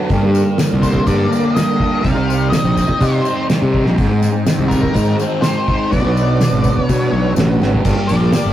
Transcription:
0.00 2.02 D3 medium
0.00 0.10 F#3 medium
0.00 0.11 B3 medium
0.00 0.10 D4 medium
0.09 0.20 G1 medium
0.09 1.32 G2 medium
0.09 2.03 G3 medium
0.09 2.03 A#3 medium
0.09 2.03 A#4 medium
0.09 kick loud
0.09 open hi-hat soft
0.09 tambourine soft
0.23 0.42 G2 medium
0.35 tambourine medium
0.58 1.80 D3 medium
0.58 snare loud
0.58 open hi-hat soft
0.58 tambourine loud
0.73 1.00 C2 medium
0.82 1.29 A#3 medium
0.82 1.08 C5 medium
0.82 kick medium
0.82 tambourine medium
0.95 kick medium
1.07 1.26 G2 loud
1.07 1.78 D4 medium
1.07 1.54 D5 medium
1.07 kick loud
1.07 open hi-hat soft
1.07 tambourine medium
1.30 2.04 A#3 medium
1.30 tambourine medium
1.55 2.05 G3 medium
1.55 2.00 D#5 medium
1.55 snare loud
1.55 open hi-hat soft
1.55 tambourine loud
1.80 2.04 D4 medium
1.80 kick medium
2.01 2.13 C2 medium
2.01 2.49 F5 loud
2.01 kick loud
2.01 open hi-hat soft
2.05 2.53 C3 medium
2.05 3.97 G3 medium
2.05 5.89 C4 medium
2.05 5.88 D#4 medium
2.05 5.88 C5 medium
2.05 tambourine soft
2.15 2.53 C2 medium
2.30 tambourine medium
2.49 3.01 D#5 medium
2.49 snare loud
2.49 open hi-hat soft
2.49 tambourine loud
2.54 3.74 C3 medium
2.64 2.83 A#1 medium
2.77 3.25 C4 medium
2.77 kick medium
2.77 tambourine medium
2.89 kick medium
3.00 3.20 C3 loud
3.00 3.74 D#4 medium
3.00 3.46 C5 medium
3.00 kick loud
3.00 open hi-hat medium
3.00 tambourine medium
3.25 3.99 C4 medium
3.25 tambourine medium
3.50 3.99 G3 medium
3.50 snare loud
3.50 open hi-hat soft
3.50 tambourine loud
3.62 3.86 C3 medium
3.74 3.99 D#4 medium
3.74 kick medium
3.85 3.95 A#1 medium
3.85 snare soft
3.97 4.06 G#1 medium
3.97 5.20 G#2 medium
3.97 5.89 G#3 medium
3.97 kick loud
3.97 open hi-hat soft
3.97 tambourine soft
4.07 4.27 G#2 medium
4.22 snare soft
4.22 tambourine medium
4.46 5.69 D#3 medium
4.46 snare loud
4.46 open hi-hat medium
4.46 tambourine medium
4.58 4.86 C2 medium
4.69 5.19 C4 medium
4.69 5.15 A#4 loud
4.69 kick medium
4.69 tambourine medium
4.83 kick medium
4.94 5.14 G#2 loud
4.94 5.68 D#4 medium
4.94 kick medium
4.94 open hi-hat soft
4.94 tambourine medium
5.19 5.92 C4 medium
5.19 tambourine medium
5.42 5.93 G#3 medium
5.42 5.93 C5 medium
5.42 snare loud
5.42 open hi-hat soft
5.42 tambourine medium
5.68 5.92 D#4 medium
5.68 kick medium
5.90 6.01 B1 loud
5.90 6.40 B2 medium
5.90 7.83 F#3 medium
5.90 7.83 B3 medium
5.90 7.83 D4 medium
5.90 7.82 B4 medium
5.90 6.83 D5 loud
5.90 kick loud
5.90 open hi-hat soft
5.90 tambourine soft
6.04 6.42 B1 medium
6.17 tambourine medium
6.41 7.62 B2 medium
6.41 snare loud
6.41 open hi-hat medium
6.41 tambourine medium
6.52 6.71 G#1 medium
6.64 7.11 B3 medium
6.64 kick medium
6.64 tambourine medium
6.78 kick medium
6.83 7.33 C#5 loud
6.89 7.08 B2 loud
6.89 7.60 D4 medium
6.89 kick loud
6.89 open hi-hat medium
6.89 tambourine medium
7.12 7.34 B1 medium
7.12 7.85 B3 medium
7.36 7.59 A1 medium
7.36 7.85 F#3 medium
7.36 snare loud
7.36 open hi-hat soft
7.36 tambourine medium
7.61 7.83 G#1 medium
7.61 7.85 D4 medium
7.61 snare medium
7.61 tambourine soft
7.74 floor tom medium
7.84 7.95 G1 medium
7.84 8.52 G2 medium
7.84 8.52 A#3 medium
7.84 8.52 D4 medium
7.84 8.52 A#4 medium
7.84 kick loud
7.84 crash medium
7.84 tambourine medium
8.07 8.29 A#1 medium
8.07 8.52 D4 medium
8.07 8.52 D5 loud
8.07 open hi-hat medium
8.07 tambourine medium
8.32 8.52 G3 medium
8.32 snare loud
8.32 open hi-hat medium
8.32 tambourine medium
8.45 8.52 G1 medium

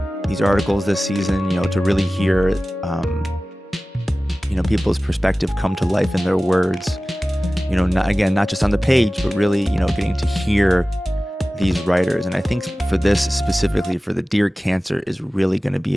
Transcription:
0.00 3.38 F#3 medium
0.00 3.38 C#4 medium
0.00 3.38 D#4 medium
0.00 0.76 F#4 medium
0.00 3.38 G#4 medium
0.00 3.38 A#4 medium
0.00 0.26 D#5 loud
0.24 0.93 C#5 loud
0.24 kick loud
0.46 kick soft
0.46 closed hi-hat medium
0.52 kick soft
0.59 kick medium
0.59 snare loud
0.59 closed hi-hat soft
0.70 kick medium
0.94 2.99 C#5 medium
1.16 finger snap medium
1.16 closed hi-hat medium
1.19 finger snap soft
1.22 finger snap soft
1.25 finger snap soft
1.29 finger snap soft
1.29 kick loud
1.29 closed hi-hat medium
1.34 finger snap soft
1.40 finger snap soft
1.45 finger snap soft
1.50 snare medium
1.64 2.35 F#2 loud
1.64 finger snap medium
1.85 closed hi-hat medium
1.92 kick medium
1.98 snare loud
1.98 closed hi-hat medium
2.20 low conga medium
2.33 2.60 F#1 medium
2.55 closed hi-hat soft
2.57 closed hi-hat soft
2.64 closed hi-hat medium
2.68 closed hi-hat medium
3.03 3.38 D#2 loud
3.03 3.36 A#4 medium
3.03 kick loud
3.25 finger snap medium
3.25 closed hi-hat medium
3.73 snare medium
3.95 mid tom medium
4.08 4.35 C#2 loud
4.08 kick loud
4.08 closed hi-hat medium
4.30 snare medium
4.30 closed hi-hat soft
4.43 5.14 C#2 loud
4.43 finger snap medium
4.43 closed hi-hat medium
4.64 kick medium
4.64 closed hi-hat medium
4.64 low conga medium
4.78 snare loud
4.78 closed hi-hat medium
4.99 closed hi-hat soft
5.12 5.39 G#1 medium
5.12 closed hi-hat medium
5.34 closed hi-hat medium
5.47 5.62 G#1 loud
5.47 6.19 G#5 loud
5.47 closed hi-hat medium
5.82 kick loud
5.82 closed hi-hat medium
5.90 closed hi-hat medium
5.94 closed hi-hat medium
6.04 kick medium
6.04 closed hi-hat medium
6.04 low conga medium
6.17 6.87 F5 loud
6.17 snare loud
6.17 closed hi-hat medium
6.39 closed hi-hat soft
6.42 closed hi-hat soft
6.46 closed hi-hat soft
6.49 closed hi-hat soft
6.52 closed hi-hat medium
6.58 closed hi-hat soft
6.63 closed hi-hat medium
6.74 finger snap medium
6.77 finger snap soft
6.81 finger snap soft
6.84 7.93 D#5 loud
6.84 finger snap soft
6.87 finger snap soft
6.87 kick loud
6.87 closed hi-hat medium
6.92 finger snap soft
6.98 finger snap soft
7.03 finger snap soft
7.09 snare medium
7.09 closed hi-hat soft
7.22 7.93 C#2 loud
7.22 finger snap medium
7.22 closed hi-hat medium
7.29 closed hi-hat medium
7.34 closed hi-hat soft
7.44 closed hi-hat medium
7.44 low conga medium
7.45 closed hi-hat soft
7.52 closed hi-hat soft
7.57 snare loud
7.57 closed hi-hat medium
7.78 closed hi-hat soft
7.92 8.18 G#1 medium
7.92 8.96 C#5 loud
7.92 closed hi-hat medium
8.13 closed hi-hat medium
8.27 closed hi-hat medium
8.61 8.85 G#1 medium
8.61 kick loud
8.61 closed hi-hat medium
8.83 9.04 F2 medium
8.83 finger snap medium
8.83 closed hi-hat medium
8.96 9.68 C#5 loud
8.96 closed hi-hat medium
9.18 9.27 G#1 medium
9.18 snare loud
9.18 closed hi-hat soft
9.31 finger snap medium
9.31 closed hi-hat medium
9.53 closed hi-hat medium
9.55 closed hi-hat soft
9.62 closed hi-hat soft
9.66 9.93 C#2 loud
9.66 10.00 F5 loud
9.66 kick medium
9.66 closed hi-hat medium
9.78 kick medium
9.88 kick loud
9.88 snare medium
9.88 closed hi-hat soft
10.01 10.72 C#2 loud
10.01 11.07 F5 loud
10.01 finger snap medium
10.01 closed hi-hat medium
10.23 kick medium
10.23 closed hi-hat medium
10.36 snare loud
10.36 closed hi-hat medium
10.36 low conga medium
10.58 closed hi-hat soft
10.71 10.97 G#1 medium
10.71 closed hi-hat medium
10.92 closed hi-hat medium
11.06 11.20 G#1 loud
11.06 11.75 D#5 loud
11.06 closed hi-hat medium
11.40 kick loud
11.40 closed hi-hat medium
11.62 kick soft
11.62 low conga medium
11.64 kick medium
11.71 kick medium
11.75 12.47 C#5 loud
11.75 snare loud
11.75 closed hi-hat soft
11.86 closed hi-hat soft
11.97 closed hi-hat medium
12.04 closed hi-hat medium
12.10 closed hi-hat medium
12.32 finger snap medium
12.32 closed hi-hat medium
12.45 12.79 C5 loud
12.45 kick loud
12.45 closed hi-hat medium
12.67 snare medium
12.67 closed hi-hat soft
12.80 13.51 C#2 medium
12.80 13.92 F5 loud
12.80 finger snap medium
12.80 closed hi-hat medium
13.02 closed hi-hat medium
13.15 snare loud
13.15 closed hi-hat medium
13.37 closed hi-hat soft
13.40 closed hi-hat soft
13.43 closed hi-hat soft
13.46 13.76 G#1 medium
13.46 closed hi-hat soft
13.50 closed hi-hat medium
13.85 closed hi-hat medium

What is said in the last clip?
these articles this season. You know, to really hear um, you know people's perspective come to life in their words. You know, not, again, not just on the page, but really, you know, getting to hear these writers. And I think for this specifically, for the Dear Cancer, is really going to be